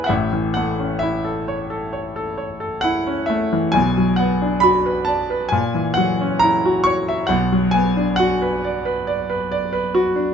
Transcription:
Already playing: G#2 G#3 B3 D4 E4 B4 D5 E5 F#5 G#5 B5
0.04 E5 F#5
0.09 A1 A2
0.33 E3
0.54 A3 F#5
0.80 C#4
0.99 E4 E5
1.24 A4
1.48 C#5
1.70 A4
1.93 C#5
2.16 A4
2.38 C#5
2.60 A4
2.81 E4 F#5
3.07 C#4
3.26 A3 E5
3.53 E3
3.72 B1 B2 G#5
3.97 F#3
4.16 B3 F#5
4.41 D4
4.60 F#4 B5
4.86 B4
5.05 D5 A5
5.30 B4
5.49 A#2 G#5
5.74 E3
5.94 F#3 F#5
6.21 C#4
6.39 E4 A#5
6.66 F#4
6.84 C#5 C#6
7.08 E5
7.27 B1 B2 F#5
7.52 F#3
7.71 B3 G#5
7.96 D4
8.16 F#4 F#5
8.42 B4
8.64 D5
8.85 B4
9.07 D5
9.29 B4
9.52 D5
9.73 B4
9.95 F#4
10.16 D4

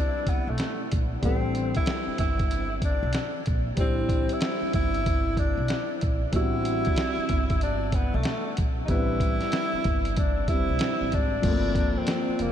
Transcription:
Already playing: G3 C4 D4 B4
0.27 B3, kick, closed hi-hat
0.47 B1 A3
0.58 snare, closed hi-hat
0.92 A#1, kick, closed hi-hat
1.21 A1 G3 C4 D4, kick, closed hi-hat
1.25 C4 A4
1.55 closed hi-hat
1.75 E4, kick, closed hi-hat
1.86 snare, closed hi-hat
2.07 muted upright bass stroke
2.18 G1 E4, kick, closed hi-hat
2.39 kick, closed hi-hat
2.51 closed hi-hat
2.82 D4, kick, closed hi-hat
3.03 B1
3.13 snare, closed hi-hat
3.46 A#1, kick, closed hi-hat
3.75 A1 G3 C4 D4, kick, closed hi-hat
3.80 C4 E4
4.09 kick, closed hi-hat
4.29 closed hi-hat
4.33 E4
4.41 snare, closed hi-hat
4.62 muted upright bass stroke
4.73 G1 E4, kick, closed hi-hat
4.94 closed hi-hat
5.06 kick, closed hi-hat
5.37 D4, kick, closed hi-hat
5.57 B1
5.68 snare, closed hi-hat
6.01 A#1, kick, closed hi-hat
6.32 A1 G3 B3 D4, kick, closed hi-hat
6.36 C4 E4 F#4
6.65 closed hi-hat
6.85 kick, closed hi-hat
6.96 snare, closed hi-hat
7.17 muted upright bass stroke
7.29 G1, kick, closed hi-hat
7.50 kick, closed hi-hat
7.61 D4, closed hi-hat
7.92 B3, kick, closed hi-hat
8.14 B1 A3
8.23 snare, closed hi-hat
8.57 A#1, kick, closed hi-hat
8.85 A1 G3 B3 D#4, kick, closed hi-hat
8.89 D4 E4 B4
8.95 C4
9.20 kick, closed hi-hat
9.41 snare, closed hi-hat
9.52 snare, closed hi-hat
9.73 muted upright bass stroke
9.84 G1, kick, closed hi-hat
10.05 closed hi-hat
10.17 D4, kick, closed hi-hat
10.47 G3 C4 D4 E4 B4, kick, closed hi-hat
10.56 C5
10.69 B1
10.79 snare, closed hi-hat
11.01 A1
11.12 G#1 D4, kick, closed hi-hat
11.42 G1 F3 A3 C4, kick, closed hi-hat, crash
11.46 A#3 A4
11.75 kick, closed hi-hat
11.98 C4
12.07 snare, closed hi-hat
12.29 muted upright bass stroke
12.39 F1 A#3, closed hi-hat

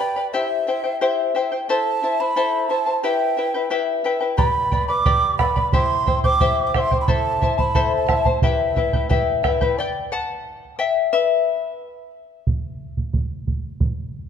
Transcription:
0.00 B4 D5 G5 B5
0.16 B4 D5 B5
0.32 E4 G4 C5 E5 G5
0.67 E4 C5 E5 G5
0.84 E4 C5 G5
1.01 E4 G4 C5 E5 G5
1.35 E4 C5 E5 G5
1.52 E4 C5 G5
1.69 E4 A4 C5 E5 A5
2.02 E4 C5 E5 A5
2.20 E4 C5 A5 B5
2.36 E4 A4 C5 E5 A5
2.69 E4 C5 E5 A5
2.86 E4 C5 A5
3.03 E4 G4 B4 E5 G5
3.37 E4 B4 E5 G5
3.54 E4 B4 G5
3.70 E4 G4 B4 E5 G5
4.04 E4 B4 E5 G5
4.20 E4 B4 G5
4.37 G4 B4 D5 G5 B5, bombo low
4.72 B4 D5 G5 B5, bombo low
4.88 B4 D5 B5 D6
5.06 G4 B4 D5 G5 B5, bombo low
5.38 B4 D5 G5 B5, bombo rim, bombo low
5.56 B4 D5 B5, bombo low
5.72 E4 G4 C5 E5 G5 C6, bombo low
6.06 E4 C5 E5 G5, bombo low
6.24 E4 C5 G5 D6, bombo low
6.40 E4 G4 C5 E5 G5, bombo low
6.67 D6
6.74 E4 C5 E5 G5 D6, bombo rim, bombo low
6.79 C6
6.91 E4 C5 G5, bombo low
7.01 B5
7.07 E4 A4 C5 E5 A5 B5, bombo low
7.41 E4 C5 E5 A5, bombo low
7.58 E4 C5 A5 B5, bombo low
7.75 E4 A4 C5 E5 A5, bombo low
7.97 A5
8.08 E4 C5 E5 A5, bombo rim, bombo low
8.25 E4 C5 A5, bombo low
8.42 E4 G4 B4 E5 G5, bombo low
8.76 E4 B4 E5 G5, bombo low
8.93 E4 B4 G5, bombo low
9.09 E4 G4 B4 E5 G5, bombo low
9.43 E4 B4 E5 G5, bombo rim, bombo low
9.61 E4 B4 G5, bombo low
9.79 D5 G5
10.12 F#5 A5
10.79 E5 G5
11.13 B4 E5
12.47 bombo low
12.97 bombo low
13.13 bombo low
13.47 bombo low
13.80 bombo low

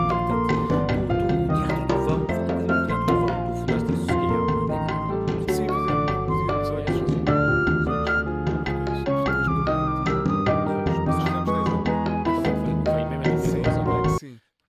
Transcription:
Already playing: A#1 D6
0.10 F3 F4 F5 C6, high bongo, high conga
0.30 A#3 A4 A#4, high bongo, high conga
0.49 high bongo, high conga, high timbale, claves
0.70 G1 B3 B4 D5, high bongo, high conga
0.89 high bongo, high conga, low conga, high timbale, claves
1.09 F3 F4 F5, high bongo, high conga, low conga
1.29 C2, high bongo, low bongo, high conga, high timbale
1.48 D#3 D#4 D#5 D#6, high conga
1.69 A#5, high bongo, high conga, high timbale, claves
1.89 G3 G4 A#4, high bongo, high conga, high timbale
2.09 high bongo, high conga
2.29 F2 A3 A4 C5, high conga, low timbale, claves
2.49 high bongo, high conga, low timbale
2.69 A3 A4 C5 F6, high bongo, high conga, low timbale
2.88 A#1 C6, low bongo, high conga, claves
3.08 F3 F4 F5, low bongo, high conga, low timbale
3.28 F3 F4 F5, high bongo, high conga
3.48 high bongo, high conga
3.68 A#3 A4 A#4, high bongo, high conga, high timbale, claves
3.88 F2, high bongo, high conga
4.08 F3 F4 F5 C6, high bongo, high conga, low conga, high timbale, claves
4.29 A#3 A4 A#4, high bongo, high conga, low conga
4.48 A1, high bongo, low bongo, high conga, high timbale
4.67 D#3 D#4 D#5 A#5, high conga
4.89 C6, high bongo, high conga, high timbale, claves
5.08 G3 G4 A4, high bongo, high conga
5.28 high bongo, high conga, high timbale
5.48 D2 F#3 F#4 A4, high bongo, high conga, high timbale, claves
5.68 D6, high bongo, high conga
5.88 A1 D3 D4 D5, high bongo, high conga, high timbale
6.07 G1 F#3 F#4 A4, high bongo, low bongo, high conga, high timbale, claves
6.28 C6, high conga
6.48 D3 D4 D5 D6, high bongo
6.68 high bongo, high conga
6.87 F3 F4 G4, high bongo, high conga, high timbale, claves
7.07 D2, high bongo, high conga
7.27 D3 D4 D5 F6, high bongo, high conga, low conga, high timbale, claves
7.47 F3 F4 G4, high bongo, high conga, low conga
7.67 D2, high bongo, low bongo, high conga, high timbale
7.86 D3 D4 D5 D#6, high conga
8.07 F6, high bongo, high timbale, claves
8.26 F3 F4 G#4, high bongo, high conga
8.47 high bongo, high conga, high timbale
8.66 C#2 F3 F4 G#4, high bongo, high conga, high timbale, claves
8.87 G#5, high bongo, high conga
9.06 C#2 C#3 C#4 C#5 C#6, high bongo, high conga, high timbale
9.26 C2 F3 F4 G#4 F6, high bongo, low bongo, high conga, high timbale, claves
9.46 D6, high conga
9.66 D#3 D#4 D#5 D#6, high bongo, high conga
9.86 D6, high bongo, high conga
10.06 G3 G4 A#4 E6, high bongo, high conga, high timbale, claves
10.25 G2 D#6, high bongo, high conga
10.46 D#3 D#4 D#5 D6, high bongo, high conga, low conga, high timbale, claves
10.66 G3 G4 A#4 G5, high bongo, high conga
10.86 F2 A#5, high bongo, low bongo, high conga, high timbale, low timbale
11.06 D#3 D#4 D#5 D6, high conga
11.26 D#6, high bongo, high conga, high timbale, claves
11.46 G#3 G#4 B4 C#6, high bongo, high conga
11.66 B5, high bongo, high conga, high timbale
11.85 E2 G#3 G#4 B4 A#5, high bongo, high conga, high timbale, claves
12.06 G#5, high bongo, high conga
12.25 E2 E3 E4 E5 B5, high conga, high timbale
12.45 D#2 G#3 G#4 B4, high bongo, low bongo, high conga, high timbale, low timbale, claves
12.66 high conga
12.86 D#3 D#4 D#5, high bongo, high conga
13.06 high bongo, high conga
13.24 F#3 F#4 A#4, high bongo, high conga, high timbale, claves
13.44 A#1, high bongo, high conga
13.64 D#3 D#4 D#5, high bongo, high conga, low conga, high timbale, claves
13.85 F#3 F#4 A#4 C6, high bongo, high conga, low conga
14.04 G#1 C#6, high bongo, low bongo, high conga, high timbale

